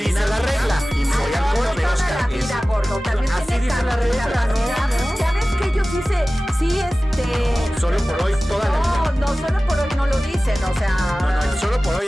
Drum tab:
HH |xxoxxooxxxoxxxox|xxoxxxoxxxoxxxox|xxoxxooxxxoxxxox|xxoxxxoxxxoxxxox|
CP |----x-------x---|----x-------x---|----x-------x---|----x-------x---|
BD |o---o---o---o---|o---o---o---o---|o---o---o---o---|o---o---o---o---|

HH |xxoxxooxxxoxxxox|xxoxxxoxxxoxxxox|xxoxxooxxxoxxxox|
CP |----x-------x---|----x-------x---|----x-------x---|
BD |o---o---o---o---|o---o---o---o---|o---o---o---o---|